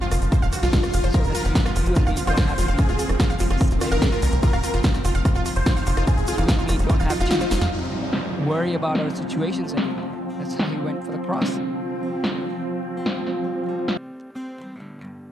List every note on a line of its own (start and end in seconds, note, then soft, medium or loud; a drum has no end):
0.00 7.71 F3 medium
0.00 1.16 F4 medium
0.00 0.08 F4 loud
0.00 closed hi-hat soft
0.00 shaker soft
0.11 0.18 F1 medium
0.11 0.21 F4 medium
0.11 cross-stick medium
0.11 open hi-hat loud
0.11 shaker medium
0.22 0.29 F1 medium
0.22 closed hi-hat medium
0.22 shaker soft
0.32 0.42 C5 medium
0.32 kick loud
0.32 closed hi-hat medium
0.32 shaker medium
0.42 0.49 D#1 medium
0.42 0.46 F5 loud
0.42 closed hi-hat soft
0.42 shaker soft
0.53 0.62 F#4 medium
0.53 cross-stick soft
0.53 open hi-hat loud
0.53 shaker medium
0.63 0.70 C2 medium
0.63 0.70 F4 medium
0.63 1.06 F4 loud
0.63 snare soft
0.63 closed hi-hat soft
0.63 shaker soft
0.73 0.77 F4 medium
0.73 kick loud
0.73 snare loud
0.73 closed hi-hat medium
0.73 shaker medium
0.83 cross-stick medium
0.83 closed hi-hat soft
0.83 shaker soft
0.93 1.01 F1 loud
0.93 1.01 F5 medium
0.93 open hi-hat loud
0.93 shaker loud
1.04 1.11 F1 medium
1.04 1.11 C5 medium
1.04 closed hi-hat medium
1.04 shaker soft
1.14 4.45 C4 medium
1.14 1.24 F4 medium
1.14 1.42 A#4 loud
1.14 kick loud
1.14 closed hi-hat medium
1.14 shaker medium
1.24 1.31 F1 medium
1.24 closed hi-hat soft
1.24 shaker soft
1.35 1.42 F4 loud
1.35 cross-stick soft
1.35 open hi-hat loud
1.35 shaker loud
1.45 1.52 F1 medium
1.45 1.49 F5 loud
1.45 closed hi-hat medium
1.45 shaker soft
1.55 1.62 F4 medium
1.55 kick loud
1.55 snare loud
1.55 closed hi-hat medium
1.55 shaker soft
1.66 1.72 F4 loud
1.66 cross-stick medium
1.66 snare soft
1.66 shaker soft
1.76 1.83 F1 medium
1.76 1.86 F4 medium
1.76 open hi-hat loud
1.76 shaker medium
1.86 1.93 F1 medium
1.86 closed hi-hat medium
1.86 shaker soft
1.95 2.03 F4 loud
1.95 kick loud
1.95 closed hi-hat medium
1.95 shaker medium
2.07 2.14 F1 medium
2.07 2.11 F5 loud
2.07 cross-stick soft
2.07 shaker soft
2.17 2.24 F4 medium
2.17 open hi-hat loud
2.17 shaker loud
2.27 2.34 F1 medium
2.27 2.34 F4 loud
2.27 2.70 C5 loud
2.27 closed hi-hat soft
2.27 shaker soft
2.37 2.47 F4 medium
2.37 kick loud
2.37 cross-stick medium
2.37 snare loud
2.37 closed hi-hat medium
2.37 shaker medium
2.48 closed hi-hat soft
2.48 shaker soft
2.58 2.65 F1 medium
2.58 2.65 F4 loud
2.58 open hi-hat loud
2.58 shaker loud
2.68 2.75 F1 medium
2.68 2.72 F5 loud
2.68 closed hi-hat soft
2.68 shaker soft
2.78 2.85 F4 medium
2.78 3.06 G#4 loud
2.78 kick loud
2.78 cross-stick soft
2.78 closed hi-hat medium
2.78 shaker medium
2.89 2.96 F1 medium
2.89 2.96 F4 loud
2.89 closed hi-hat soft
2.89 shaker soft
2.99 3.09 F4 medium
2.99 open hi-hat loud
2.99 shaker loud
3.09 3.16 F1 medium
3.09 cross-stick medium
3.09 closed hi-hat medium
3.09 shaker soft
3.20 3.27 F4 loud
3.20 kick loud
3.20 snare loud
3.20 closed hi-hat medium
3.20 shaker medium
3.30 3.34 F5 loud
3.30 closed hi-hat soft
3.30 shaker soft
3.39 3.47 F1 medium
3.39 3.47 F4 medium
3.39 open hi-hat loud
3.39 shaker medium
3.50 3.57 F1 medium
3.50 3.57 F4 loud
3.50 cross-stick soft
3.50 closed hi-hat medium
3.50 shaker soft
3.60 3.71 F4 medium
3.60 kick loud
3.60 closed hi-hat medium
3.60 shaker soft
3.70 3.78 D#1 medium
3.70 closed hi-hat soft
3.70 shaker soft
3.81 3.88 F4 loud
3.81 cross-stick medium
3.81 open hi-hat loud
3.81 shaker medium
3.91 3.99 F1 medium
3.91 4.35 A#4 loud
3.91 3.96 F5 loud
3.91 snare soft
3.91 closed hi-hat medium
3.91 shaker soft
4.02 4.09 F4 medium
4.02 kick loud
4.02 snare loud
4.02 closed hi-hat medium
4.02 shaker soft
4.12 4.19 F4 loud
4.12 closed hi-hat soft
4.12 shaker soft
4.22 4.29 C2 medium
4.22 4.32 F4 medium
4.22 cross-stick soft
4.22 open hi-hat loud
4.22 shaker loud
4.32 4.40 C2 medium
4.32 closed hi-hat medium
4.32 shaker soft
4.43 7.74 D#4 medium
4.43 4.50 F4 loud
4.43 4.70 A#4 loud
4.43 kick loud
4.43 closed hi-hat medium
4.43 shaker medium
4.53 4.60 F1 medium
4.53 4.57 F5 loud
4.53 cross-stick medium
4.53 closed hi-hat soft
4.53 shaker soft
4.63 4.70 F4 medium
4.63 open hi-hat loud
4.63 shaker loud
4.74 4.81 F1 medium
4.74 4.81 F4 loud
4.74 closed hi-hat medium
4.74 shaker soft
4.84 4.94 F4 medium
4.84 kick loud
4.84 snare loud
4.84 closed hi-hat medium
4.84 shaker medium
4.94 cross-stick soft
4.94 snare soft
4.94 shaker soft
5.05 5.12 F1 medium
5.05 5.12 F4 loud
5.05 open hi-hat medium
5.05 shaker loud
5.15 5.22 F1 medium
5.15 5.19 F5 loud
5.15 closed hi-hat medium
5.15 shaker soft
5.25 5.32 F4 medium
5.25 kick loud
5.25 cross-stick medium
5.25 closed hi-hat medium
5.25 shaker soft
5.35 5.42 F1 medium
5.35 5.42 F4 loud
5.35 shaker soft
5.46 5.55 F4 medium
5.46 open hi-hat loud
5.46 shaker medium
5.56 5.63 F1 medium
5.56 5.99 C5 loud
5.56 closed hi-hat medium
5.56 shaker soft
5.66 5.73 F4 loud
5.66 kick loud
5.66 cross-stick soft
5.66 snare loud
5.66 closed hi-hat medium
5.66 shaker soft
5.76 5.81 F5 loud
5.76 closed hi-hat soft
5.76 shaker soft
5.86 5.94 F1 loud
5.86 5.94 F4 medium
5.86 open hi-hat loud
5.86 shaker medium
5.97 6.04 F1 medium
5.97 6.04 F4 loud
5.97 cross-stick medium
5.97 closed hi-hat medium
5.97 shaker soft
6.07 6.17 F4 medium
6.07 6.35 G#4 loud
6.07 kick loud
6.07 closed hi-hat medium
6.07 shaker soft
6.18 6.25 F1 medium
6.18 closed hi-hat soft
6.18 shaker soft
6.27 6.35 F4 loud
6.27 open hi-hat loud
6.27 shaker medium
6.38 6.45 F1 medium
6.38 6.42 F5 loud
6.38 cross-stick soft
6.38 closed hi-hat medium
6.38 shaker soft
6.48 6.55 F4 medium
6.48 kick loud
6.48 snare loud
6.48 closed hi-hat medium
6.48 shaker medium
6.59 6.66 F4 loud
6.59 shaker soft
6.68 6.76 F1 loud
6.68 6.79 F4 medium
6.68 cross-stick medium
6.68 open hi-hat loud
6.68 shaker loud
6.79 6.86 F1 medium
6.79 closed hi-hat medium
6.79 shaker soft
6.90 6.96 F4 loud
6.90 kick loud
6.90 closed hi-hat medium
6.90 shaker medium
7.00 7.07 D#1 medium
7.00 7.04 F5 loud
7.00 closed hi-hat soft
7.00 shaker soft
7.10 7.19 F4 loud
7.10 cross-stick soft
7.10 open hi-hat loud
7.10 shaker medium
7.20 7.27 F1 medium
7.20 7.27 F4 medium
7.20 7.64 F4 loud
7.20 closed hi-hat medium
7.20 shaker soft
7.31 7.40 F#4 medium
7.31 snare loud
7.31 closed hi-hat medium
7.31 shaker soft
7.40 7.45 C5 medium
7.40 snare medium
7.40 closed hi-hat soft
7.40 shaker soft
7.51 7.58 F1 medium
7.51 7.61 D#4 medium
7.51 snare medium
7.51 open hi-hat loud
7.51 shaker medium
7.61 7.68 F2 medium
7.61 7.66 F5 medium
7.61 snare medium
7.61 closed hi-hat medium
7.61 shaker soft
7.72 13.97 F3 medium
7.72 13.97 C4 medium
7.72 13.97 F4 loud
7.72 downlifter medium
7.96 13.97 F5 medium
8.02 13.97 C5 medium
8.13 snare loud
8.95 snare loud
9.77 snare loud
9.98 snare soft
10.59 snare loud
11.42 snare loud
12.24 snare loud
13.06 snare loud
13.27 snare soft
13.88 snare loud